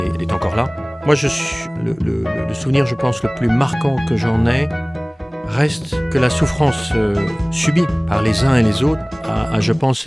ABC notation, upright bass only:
X:1
M:4/4
L:1/16
Q:1/4=122
K:E
V:1 name="Upright bass" clef=bass
E,,3 E,,6- E,, E,2 E,4 | E,,3 E,,6- E,, E,2 E,4 | E,,3 E,,6- E,, E,2 E,4 | E,,3 E,,6- E,, E,2 E,4 |
E,,3 E,,6- E,, E,2 E,4 |]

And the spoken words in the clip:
elle est encore là. Moi, je le, souvenir, je pense, le plus marquant que j'en ai reste que la souffrance subie par les uns et les autres a, je pense,